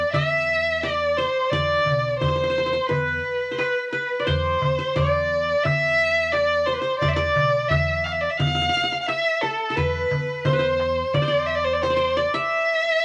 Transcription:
0.00 0.12 D5 medium
0.00 0.43 D5 medium
0.12 1.25 E2 medium
0.12 0.82 E5 medium
0.12 1.06 E5 medium
0.12 darbuka dum medium
0.81 1.18 D5 medium
0.81 1.52 D5 medium
0.81 darbuka tek medium
1.17 1.51 C5 medium
1.17 2.21 C5 medium
1.50 1.87 E2 medium
1.50 2.18 D5 medium
1.50 2.51 D5 medium
1.50 darbuka dum medium
1.86 2.14 B1 medium
1.86 darbuka dum medium
2.04 darbuka ka soft
2.19 2.76 E2 medium
2.19 2.89 C5 medium
2.19 2.28 C5 medium
2.19 darbuka dum medium
2.28 2.35 C5 soft
2.36 2.43 C5 medium
2.44 2.49 C5 medium
2.50 2.58 C5 medium
2.58 2.66 C5 medium
2.66 2.73 C5 medium
2.73 2.95 C5 medium
2.87 3.18 E2 medium
2.87 3.55 B4 medium
2.87 3.57 B4 medium
2.87 darbuka dum medium
3.26 darbuka ka soft
3.51 3.89 B4 medium
3.51 3.65 C5 soft
3.58 3.92 B4 medium
3.58 darbuka tek medium
3.91 4.21 B4 medium
3.91 4.33 B4 medium
4.10 darbuka ka soft
4.20 4.95 D5 medium
4.20 4.26 D5 medium
4.24 4.55 E2 medium
4.24 4.96 C5 medium
4.24 4.78 C5 medium
4.24 darbuka dum medium
4.45 darbuka ka soft
4.62 4.76 E2 medium
4.62 darbuka dum medium
4.79 5.84 C5 medium
4.94 5.51 E2 medium
4.94 5.65 D5 medium
4.94 5.94 D5 medium
4.94 darbuka dum medium
5.63 6.75 E2 medium
5.63 6.34 E5 loud
5.63 6.57 E5 medium
5.63 darbuka dum medium
6.32 6.67 D5 loud
6.32 7.02 D5 medium
6.32 darbuka tek medium
6.66 6.75 C5 medium
6.66 6.81 C5 medium
6.74 6.80 B4 medium
6.79 6.98 C5 medium
6.79 7.87 C5 medium
6.99 7.36 E2 medium
6.99 7.10 D5 medium
6.99 7.16 D5 medium
6.99 darbuka dum medium
7.08 7.15 E5 medium
7.13 7.70 D5 medium
7.13 8.15 D5 medium
7.19 darbuka ka soft
7.36 7.64 B1 medium
7.36 darbuka dum medium
7.69 8.25 E2 medium
7.69 8.05 E5 medium
7.69 8.46 E5 medium
7.69 darbuka dum medium
8.04 8.13 F5 medium
8.04 darbuka tek medium
8.12 8.22 E5 medium
8.21 8.32 D5 medium
8.30 8.39 E5 medium
8.37 8.67 E2 medium
8.37 9.00 F5 loud
8.37 8.46 F5 medium
8.37 darbuka dum medium
8.47 8.55 F5 medium
8.55 8.61 F5 medium
8.62 8.69 F5 medium
8.69 8.76 F5 medium
8.77 8.83 F5 medium
8.84 8.92 F5 medium
8.92 9.14 F5 medium
9.01 9.08 F5 medium
9.06 9.43 E5 loud
9.06 10.00 E5 medium
9.06 darbuka tek medium
9.41 9.78 A4 medium
9.41 9.70 A4 medium
9.70 10.87 A4 medium
9.76 10.04 E2 medium
9.76 10.46 B4 medium
9.76 10.51 B4 medium
9.76 darbuka dum medium
9.94 darbuka ka soft
10.11 10.25 E2 medium
10.11 darbuka dum medium
10.45 11.01 E2 medium
10.45 11.15 C5 medium
10.45 10.59 C5 medium
10.45 darbuka dum medium
10.53 10.65 B4 medium
10.59 11.21 C5 medium
10.80 darbuka tek medium
11.14 12.24 E2 medium
11.14 11.48 D5 medium
11.14 11.27 D5 medium
11.14 darbuka dum medium
11.22 11.83 C5 medium
11.28 11.90 D5 medium
11.46 11.57 E5 medium
11.55 11.66 D5 medium
11.64 11.75 C5 medium
11.73 11.83 D5 medium
11.82 12.18 C5 medium
11.82 11.96 C5 medium
11.82 darbuka tek medium
11.90 12.16 D5 medium
11.97 13.02 C5 medium
12.16 12.35 D5 medium
12.16 13.04 D5 medium
12.34 13.04 E5 medium

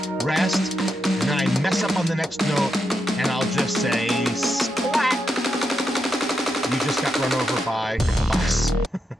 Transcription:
0.00 7.62 F#3 medium
0.00 2.54 D#4 medium
0.00 2.55 A#4 medium
0.00 closed hi-hat medium
0.20 kick loud
0.20 closed hi-hat medium
0.29 cross-stick soft
0.37 snare medium
0.37 closed hi-hat medium
0.54 kick loud
0.54 snare medium
0.54 closed hi-hat medium
0.71 closed hi-hat medium
0.80 cross-stick soft
0.80 snare medium
0.88 kick loud
0.88 closed hi-hat medium
1.05 snare medium
1.05 closed hi-hat medium
1.22 kick loud
1.22 snare medium
1.22 closed hi-hat medium
1.30 cross-stick soft
1.39 closed hi-hat medium
1.47 snare medium
1.56 kick loud
1.56 closed hi-hat medium
1.64 cross-stick soft
1.73 snare medium
1.73 closed hi-hat medium
1.81 cross-stick medium
1.90 kick loud
1.90 snare medium
1.90 closed hi-hat medium
2.07 closed hi-hat medium
2.24 kick loud
2.24 closed hi-hat medium
2.41 snare medium
2.41 closed hi-hat medium
2.58 7.62 C#4 medium
2.58 7.64 G#4 medium
2.58 kick loud
2.58 snare medium
2.58 closed hi-hat medium
2.75 snare medium
2.75 closed hi-hat medium
2.91 kick loud
2.91 snare medium
2.91 closed hi-hat medium
3.08 snare medium
3.08 closed hi-hat medium
3.25 kick loud
3.25 snare medium
3.25 closed hi-hat medium
3.42 snare medium
3.42 closed hi-hat medium
3.59 kick loud
3.59 snare medium
3.59 closed hi-hat medium
3.76 snare medium
3.76 closed hi-hat medium
3.93 kick loud
3.93 snare medium
3.93 closed hi-hat medium
4.10 snare medium
4.10 closed hi-hat medium
4.27 kick loud
4.27 snare medium
4.27 closed hi-hat medium
4.44 snare medium
4.44 closed hi-hat medium
4.61 kick loud
4.61 snare medium
4.61 closed hi-hat medium
4.78 snare medium
4.78 closed hi-hat medium
4.95 kick loud
4.95 snare medium
4.95 closed hi-hat loud
5.12 snare medium
5.12 closed hi-hat medium
5.29 kick loud
5.29 snare medium
5.29 closed hi-hat medium
5.37 snare medium
5.46 snare medium
5.46 closed hi-hat medium
5.54 snare medium
5.63 kick loud
5.63 snare medium
5.63 closed hi-hat loud
5.71 snare medium
5.80 snare loud
5.80 closed hi-hat medium
5.88 snare medium
5.97 kick loud
5.97 snare loud
5.97 closed hi-hat loud
6.05 snare medium
6.14 snare loud
6.14 closed hi-hat medium
6.22 snare medium
6.30 kick loud
6.30 snare loud
6.30 closed hi-hat loud
6.39 snare medium
6.47 snare loud
6.47 closed hi-hat medium
6.56 snare medium
6.64 kick loud
6.64 snare loud
6.64 closed hi-hat medium
6.73 snare medium
6.81 snare loud
6.81 closed hi-hat medium
6.90 snare medium
6.98 kick loud
6.98 snare loud
6.98 closed hi-hat loud
7.07 snare medium
7.15 snare loud
7.15 closed hi-hat medium
7.24 snare medium
7.32 kick loud
7.32 snare loud
7.32 closed hi-hat loud
7.41 snare medium
7.49 snare loud
7.49 closed hi-hat medium
7.58 snare loud
7.75 high tom medium
7.83 mid tom medium
7.92 mid tom medium
8.00 8.33 D#1 loud
8.00 8.87 F#3 medium
8.00 8.87 D#4 medium
8.00 8.87 A#4 medium
8.00 kick loud
8.00 closed hi-hat loud
8.00 crash loud
8.08 cross-stick medium
8.17 kick medium
8.17 closed hi-hat medium
8.34 8.87 D#1 loud
8.34 snare loud
8.34 closed hi-hat loud
8.42 cross-stick soft
8.51 closed hi-hat medium
8.68 closed hi-hat loud

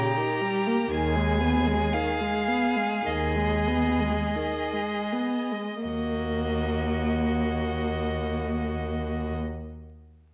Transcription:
0.00 0.19 C#3 soft
0.00 0.93 G4 soft
0.00 0.91 A#5 medium
0.17 0.43 D#3 soft
0.41 0.68 G3 soft
0.67 0.91 A#3 soft
0.91 1.75 D#2 soft
0.91 1.17 D#3 soft
0.91 5.54 G#4 soft
0.91 1.95 G#5 medium
1.16 1.42 G#3 soft
1.40 1.69 B3 soft
1.67 1.96 G#3 soft
1.93 2.22 D#3 soft
1.93 3.07 F5 medium
2.21 2.50 G#3 soft
2.48 2.78 B3 soft
2.76 3.05 G#3 soft
3.05 4.12 D#2 soft
3.05 3.37 D#3 soft
3.05 5.87 D#5 soft
3.36 3.69 G#3 soft
3.68 4.02 B3 soft
4.00 4.37 G#3 soft
4.36 4.75 D#3 soft
4.73 5.14 G#3 soft
5.13 5.53 B3 soft
5.52 5.87 G#3 soft
5.86 9.34 D#2 soft
5.86 9.36 A#3 soft
5.86 9.35 F#4 soft
5.86 9.36 D#5 soft

